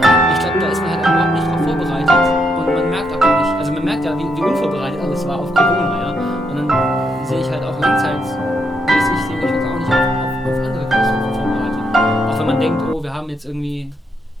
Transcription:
X:1
M:3/4
L:1/8
Q:1/4=56
K:C
V:1 name="Upright piano"
[ae'a']2 [ge'g']2 [fc'f']2 | [ebe']2 [dbd']2 [fd'f']2 | [ec'e']2 [ge'g']2 [bg'b']2 | [af'a']2 [gg']2 [fc'f'] z |]
V:2 name="Upright piano" clef=bass
E,, G, E, D, F,, [CA] | G,, D, G, F, G, B, | C,, C, G,, F,, G,, C | C,, C, A,, G,, A,, C |]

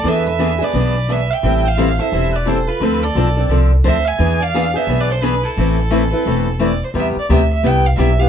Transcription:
X:1
M:4/4
L:1/16
Q:"Swing" 1/4=174
K:Am
V:1 name="Violin"
e2 e4 d6 e2 g2- | g2 f4 e4 d2 c2 B2- | B2 d6 z4 e2 ^g2- | ^g2 f4 e2- (3e2 d2 c2 B2 A2- |
A12 d2 c2 | e2 d2 e2 e2 g2 f2 e2 f2 |]
V:2 name="Steel-string acoustic guitar"
B2 B4 B6 B2 e2- | e2 c4 c4 B2 A2 F2- | F2 A6 z4 c2 e2- | e2 d4 c2- (3c2 B2 A2 ^G2 E2- |
E12- E2 z2 | z16 |]
V:3 name="Steel-string acoustic guitar"
[E,B,D^G]2 z2 [E,B,DG] z [B,DG]2 [E,B,DG]2 z2 [E,B,DG] z3 | [E,G,CEA]2 z2 [E,G,CEA] z [CEA]2 [E,G,CEA]2 z2 [E,G,CEA] z3 | [D,F,CDA]2 z2 [D,F,CDA] z [CDA]2 [D,F,CDA]2 z2 [D,F,CDA] z3 | [E,B,D^G]2 z2 [E,B,DG] z [B,DG]2 [E,B,DG]2 z2 [E,B,DG] z3 |
[E,A,CEB]2 z2 [E,A,CEB] z [CEB]2 [E,A,CEB]2 z2 [E,A,CEB] z3 | [C,G,B,EG]2 z2 [C,G,B,EG] z3 [C,G,B,EG]2 z2 [C,G,B,EG] z [B,EG]2 |]
V:4 name="Upright bass" clef=bass
E,,8 B,,,8 | A,,,8 E,,,8 | D,,4 B,,,4 C,,4 D,,4 | E,,8 B,,,8 |
A,,,8 E,,,8 | E,,2 z2 D,,4 C,,4 B,,,4 |]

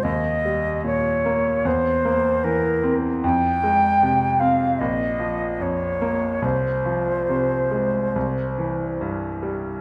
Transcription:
X:1
M:4/4
L:1/8
Q:1/4=74
K:Fm
V:1 name="Flute"
e2 d2 c2 B z | g3 f e2 d2 | c6 z2 |]
V:2 name="Grand piano" clef=bass
E,, G, B,, B, =E,, B, =E, C | F,, A, C, C B,,, F, F,, B, | C,, F, C, A, C,, =E, G,, G, |]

